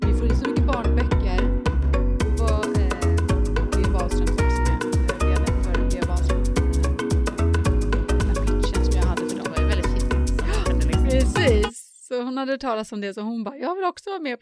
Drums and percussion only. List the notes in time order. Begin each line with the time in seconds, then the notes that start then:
0.02 kick, low conga
0.30 low conga
0.45 cross-stick
0.57 kick, high bongo
0.73 cross-stick, low bongo
1.00 cross-stick, high bongo
1.11 kick, low conga
1.38 cross-stick, high bongo, low bongo
1.66 kick, cross-stick, high bongo
1.82 low bongo
1.93 low bongo
2.20 kick, low conga, shaker
2.37 shaker
2.47 low conga, shaker
2.63 cross-stick, shaker
2.75 kick, high bongo, shaker
2.90 cross-stick, low bongo, shaker
3.02 shaker
3.18 cross-stick, high bongo, shaker
3.29 kick, low conga, shaker
3.45 shaker
3.56 cross-stick, high bongo, low bongo
3.73 shaker
3.84 kick, cross-stick, high bongo, shaker
3.99 low bongo, shaker
4.11 low bongo, shaker
4.27 shaker
4.38 kick, low conga, shaker
4.56 shaker
4.66 low conga, shaker
4.81 cross-stick, shaker
4.93 kick, high bongo, shaker
5.08 cross-stick, low bongo, shaker
5.20 shaker
5.36 cross-stick, high bongo, shaker
5.47 kick, low conga, shaker
5.63 shaker
5.75 cross-stick, high bongo, low bongo
5.91 shaker
6.02 kick, cross-stick, high bongo, shaker
6.17 low bongo, shaker
6.29 low bongo, shaker
6.45 shaker
6.56 kick, low conga, shaker
6.73 shaker
6.84 low conga, shaker
6.99 cross-stick, shaker
7.11 kick, high bongo, shaker
7.26 cross-stick, low bongo, shaker
7.38 shaker
7.54 cross-stick, high bongo, shaker
7.65 kick, low conga, shaker
7.81 shaker
7.93 cross-stick, high bongo, low bongo
8.09 shaker
8.20 kick, cross-stick, high bongo, shaker
8.35 low bongo, shaker
8.47 low bongo, shaker
8.63 shaker
8.75 low conga, shaker
8.92 shaker
9.02 low conga, shaker
9.17 cross-stick, shaker
9.29 high bongo, shaker
9.45 cross-stick, low bongo, shaker
9.56 shaker
9.72 cross-stick, high bongo, shaker
9.83 low conga, shaker
10.00 shaker
10.11 cross-stick, high bongo, low bongo, shaker
10.27 shaker
10.39 cross-stick, high bongo, shaker
10.53 low bongo, shaker
10.65 low bongo, shaker
10.81 shaker
10.93 kick, low conga, shaker
11.10 shaker
11.20 low conga, shaker
11.36 cross-stick, mid tom, shaker
11.47 kick, high bongo, shaker
11.63 cross-stick, low bongo, shaker